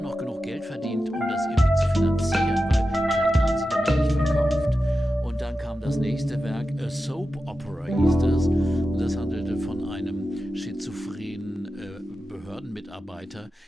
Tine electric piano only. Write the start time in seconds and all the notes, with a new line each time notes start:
Already playing: G3 D4 F#4 C#5
0.82 A3 B3 F4
1.13 G5
1.21 F5
1.58 E5
1.95 G3 A#3 E4
2.32 G5
2.94 E5
3.09 E5
3.71 D#5
3.87 D3 D#3 A#3
4.18 D#5
4.24 D5
5.84 C#3 D3 A3
7.87 G3
7.92 B3
7.97 D4
8.02 E4
8.07 F#4